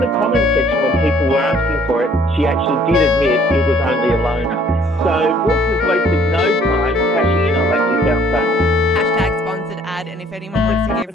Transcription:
0.00 0.11 F3 medium
0.00 0.10 A#4 medium
0.12 0.40 F3 medium
0.12 0.32 A#3 medium
0.12 0.32 D4 medium
0.12 0.32 F4 medium
0.34 0.70 A1 medium
0.34 0.70 C#5 loud
0.68 1.27 E3 soft
0.68 0.91 A3 soft
0.68 0.91 C#4 medium
0.68 0.98 D5 medium
0.73 0.92 E4 medium
0.94 1.30 E2 loud
0.94 1.29 C#5 medium
1.28 1.87 E3 medium
1.28 1.50 A3 soft
1.28 1.50 C#4 soft
1.28 1.50 E4 medium
1.28 1.56 C#5 medium
1.53 1.89 A1 medium
1.53 1.88 A#4 medium
1.88 2.41 E3 medium
1.88 2.09 A3 medium
1.88 2.09 C#4 medium
1.88 2.10 E4 medium
2.14 2.61 E2 medium
2.42 2.65 E3 medium
2.42 2.63 A3 medium
2.42 2.64 C#4 medium
2.42 2.64 E4 medium
2.66 3.25 E3 medium
2.66 2.87 A3 medium
2.66 2.88 C#4 medium
2.66 2.88 E4 medium
2.91 3.27 A1 medium
2.91 3.27 C#5 loud
3.25 3.83 E3 medium
3.25 3.48 A3 medium
3.25 3.48 C#4 soft
3.25 3.48 E4 medium
3.25 3.53 D5 loud
3.50 3.86 E2 loud
3.50 3.85 C#5 medium
3.84 4.43 E3 medium
3.84 4.06 A3 soft
3.84 4.06 C#4 medium
3.84 4.06 E4 medium
3.84 4.13 C#5 medium
4.09 4.45 A1 medium
4.09 4.45 A4 medium
4.44 4.97 E3 medium
4.44 4.65 A3 soft
4.44 4.65 C#4 medium
4.44 4.65 E4 medium
4.69 5.16 E2 medium
4.98 5.20 E3 medium
4.98 5.19 A3 medium
4.98 5.20 C#4 medium
4.98 5.20 E4 medium
5.21 5.53 E3 medium
5.21 5.43 A3 medium
5.21 5.43 C#4 medium
5.21 5.44 E4 medium
5.47 5.83 A#1 medium
5.47 5.81 A4 loud
5.80 6.39 F3 medium
5.80 6.02 A#3 soft
5.80 6.02 D4 soft
5.80 6.06 A#4 medium
5.84 6.04 F4 medium
6.05 6.41 F2 loud
6.05 6.37 A4 loud
6.38 6.97 F3 medium
6.38 6.61 A4 loud
6.42 6.62 A#3 soft
6.42 6.62 D4 soft
6.42 6.62 F4 medium
6.61 7.00 A#1 medium
6.61 6.94 G4 medium
6.95 7.54 F3 medium
6.95 7.20 A4 loud
6.99 7.20 A#3 medium
6.99 7.20 D4 soft
6.99 7.21 F4 medium
7.18 7.50 G4 medium
7.24 7.71 F2 medium
7.49 7.74 A4 medium
7.55 7.77 F3 medium
7.55 7.74 A#3 soft
7.55 7.75 D4 medium
7.55 7.75 F4 medium
7.73 8.00 A#4 medium
7.78 8.07 F3 medium
7.78 7.98 A#3 medium
7.78 7.98 D4 medium
7.78 7.98 F4 medium
7.98 8.37 A1 loud
7.98 10.06 A4 loud
8.35 8.94 E3 medium
8.35 8.57 A3 soft
8.35 8.57 C#4 medium
8.35 8.57 E4 medium
8.60 8.96 E2 medium
8.95 10.61 E3 medium
8.95 9.16 A3 medium
8.95 9.16 C#4 medium
8.95 9.17 E4 medium
9.19 9.30 A1 medium
10.54 10.91 A1 loud
10.54 10.86 A3 loud
10.88 11.03 E3 medium
10.88 11.03 A3 soft
10.88 11.03 A#3 medium
10.88 11.03 C#4 medium
10.88 11.03 E4 medium

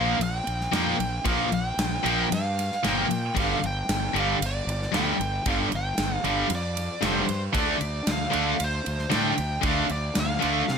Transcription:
0.00 0.14 A#1 medium
0.00 0.15 A#2 medium
0.00 0.16 F3 medium
0.00 0.17 A#3 loud
0.00 0.23 F5 loud
0.19 0.39 A#1 loud
0.19 0.74 G5 medium
0.19 ride medium
0.47 0.66 A#1 medium
0.47 ride medium
0.61 snare soft
0.72 0.92 F2 medium
0.72 0.94 A#2 medium
0.72 0.94 F3 medium
0.72 0.95 A#3 medium
0.72 1.24 G5 loud
0.72 snare loud
0.72 ride medium
0.99 1.18 A#1 medium
0.99 ride medium
1.25 1.45 A#1 medium
1.25 1.47 A#2 medium
1.25 1.47 F3 loud
1.25 1.47 A#3 loud
1.25 1.52 F5 loud
1.25 kick loud
1.25 ride loud
1.52 1.71 A#1 medium
1.52 2.07 G5 medium
1.52 ride medium
1.77 1.97 A#1 medium
1.77 snare loud
1.77 ride loud
2.03 2.24 A#1 medium
2.03 2.25 A#2 medium
2.03 2.26 F3 medium
2.03 2.26 A#3 medium
2.03 ride medium
2.08 2.31 G5 medium
2.31 2.69 G2 loud
2.31 2.87 F5 medium
2.31 ride medium
2.59 snare soft
2.59 ride medium
2.72 snare soft
2.84 3.03 G1 medium
2.84 3.05 A#2 medium
2.84 3.05 F3 medium
2.84 3.05 A#3 loud
2.84 snare loud
2.84 ride medium
2.88 3.35 G5 medium
3.11 3.29 A#2 medium
3.11 ride medium
3.35 3.55 G1 medium
3.35 3.56 G2 medium
3.35 3.57 D3 loud
3.35 3.57 G3 medium
3.35 kick loud
3.35 ride medium
3.39 3.65 F5 medium
3.63 3.81 G1 medium
3.63 4.18 G5 medium
3.63 ride medium
3.89 4.08 G1 medium
3.89 snare loud
3.89 ride loud
4.14 4.33 G1 medium
4.14 4.35 G2 medium
4.14 4.36 D3 medium
4.14 4.36 G3 loud
4.14 ride medium
4.19 4.44 F5 medium
4.41 4.60 G1 medium
4.41 ride loud
4.46 4.97 D5 medium
4.67 4.86 G1 loud
4.67 ride medium
4.82 snare soft
4.92 5.12 D2 medium
4.92 5.14 G2 medium
4.92 5.14 D3 medium
4.92 5.15 G3 loud
4.92 5.48 G5 loud
4.92 snare loud
4.92 ride medium
5.20 5.39 G1 medium
5.20 ride medium
5.46 5.65 G1 medium
5.46 5.67 G2 medium
5.46 5.67 D3 medium
5.46 5.67 G3 loud
5.46 5.56 F5 medium
5.46 kick loud
5.46 ride medium
5.72 5.91 G1 medium
5.72 ride medium
5.76 6.28 G5 loud
5.98 6.17 G1 medium
5.98 snare loud
5.98 ride medium
6.24 6.43 G1 medium
6.24 6.46 G2 medium
6.24 6.46 D3 medium
6.24 6.46 G3 loud
6.24 ride medium
6.29 6.51 F5 medium
6.50 6.88 F2 medium
6.50 ride loud
6.55 7.05 D5 medium
6.77 snare soft
6.77 ride medium
7.01 7.21 F1 medium
7.01 7.23 G2 medium
7.01 7.23 D3 loud
7.01 7.24 G3 loud
7.01 snare loud
7.01 ride loud
7.06 7.41 C5 medium
7.29 7.48 G2 medium
7.29 ride medium
7.53 7.74 D2 medium
7.53 7.75 D3 medium
7.53 7.75 A3 loud
7.53 7.76 D4 loud
7.53 kick loud
7.53 ride loud
7.59 8.11 D5 medium
7.81 8.00 D2 medium
7.81 ride medium
8.07 8.26 D2 medium
8.07 snare loud
8.07 ride loud
8.12 8.64 F5 medium
8.30 8.53 D2 medium
8.30 8.53 D3 medium
8.30 8.53 A3 medium
8.30 8.54 D4 loud
8.30 ride medium
8.60 8.79 D2 loud
8.60 ride loud
8.64 9.11 C5 medium
8.86 9.05 D2 medium
8.86 ride medium
8.99 snare soft
9.10 9.32 A2 medium
9.10 9.32 D3 medium
9.10 9.32 A3 medium
9.10 9.33 D4 medium
9.10 snare loud
9.10 ride medium
9.15 9.63 G5 medium
9.38 9.57 D2 medium
9.38 ride medium
9.61 9.83 D2 medium
9.61 9.84 D3 loud
9.61 9.84 A3 medium
9.61 9.84 D4 loud
9.61 kick loud
9.61 ride medium
9.67 9.90 F5 medium
9.89 10.09 D2 medium
9.89 10.18 D5 medium
9.89 ride medium
10.15 10.36 D2 medium
10.15 snare loud
10.15 ride loud
10.20 10.71 F5 loud
10.39 10.62 D3 medium
10.39 10.62 A3 medium
10.39 10.63 D4 medium
10.39 ride medium
10.44 10.62 D2 medium
10.68 10.77 C3 medium
10.68 10.77 F5 medium
10.68 snare medium

